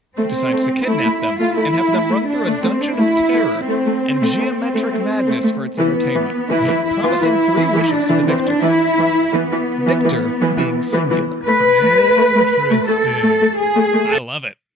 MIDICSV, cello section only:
0, 0, Header, 1, 2, 480
1, 0, Start_track
1, 0, Key_signature, 0, "minor"
1, 0, Tempo, 705882
1, 109, Time_signature, 4, 2, 24, 8
1, 9644, End_track
2, 0, Start_track
2, 0, Title_t, "Cello section"
2, 0, Program_c, 0, 48
2, 109, Note_on_c, 0, 60, 49
2, 562, Note_off_c, 0, 60, 0
2, 592, Note_on_c, 0, 64, 46
2, 817, Note_off_c, 0, 64, 0
2, 826, Note_on_c, 0, 64, 45
2, 945, Note_off_c, 0, 64, 0
2, 950, Note_on_c, 0, 65, 43
2, 1065, Note_on_c, 0, 64, 49
2, 1068, Note_off_c, 0, 65, 0
2, 1538, Note_off_c, 0, 64, 0
2, 1545, Note_on_c, 0, 62, 50
2, 1783, Note_off_c, 0, 62, 0
2, 1786, Note_on_c, 0, 60, 44
2, 1908, Note_off_c, 0, 60, 0
2, 1914, Note_on_c, 0, 62, 44
2, 2027, Note_on_c, 0, 64, 54
2, 2032, Note_off_c, 0, 62, 0
2, 2499, Note_off_c, 0, 64, 0
2, 2508, Note_on_c, 0, 60, 46
2, 3685, Note_off_c, 0, 60, 0
2, 3946, Note_on_c, 0, 59, 52
2, 4401, Note_off_c, 0, 59, 0
2, 4424, Note_on_c, 0, 64, 54
2, 4655, Note_off_c, 0, 64, 0
2, 4664, Note_on_c, 0, 64, 55
2, 4784, Note_off_c, 0, 64, 0
2, 4794, Note_on_c, 0, 65, 49
2, 4907, Note_on_c, 0, 64, 58
2, 4912, Note_off_c, 0, 65, 0
2, 5386, Note_on_c, 0, 62, 55
2, 5388, Note_off_c, 0, 64, 0
2, 5628, Note_off_c, 0, 62, 0
2, 5629, Note_on_c, 0, 60, 51
2, 5747, Note_off_c, 0, 60, 0
2, 5759, Note_on_c, 0, 62, 57
2, 5866, Note_on_c, 0, 64, 61
2, 5874, Note_off_c, 0, 62, 0
2, 6348, Note_off_c, 0, 64, 0
2, 6351, Note_on_c, 0, 59, 57
2, 7550, Note_off_c, 0, 59, 0
2, 7791, Note_on_c, 0, 71, 81
2, 8723, Note_off_c, 0, 71, 0
2, 8753, Note_on_c, 0, 69, 64
2, 9231, Note_off_c, 0, 69, 0
2, 9231, Note_on_c, 0, 68, 68
2, 9583, Note_off_c, 0, 68, 0
2, 9595, Note_on_c, 0, 69, 73
2, 9644, Note_off_c, 0, 69, 0
2, 9644, End_track
0, 0, End_of_file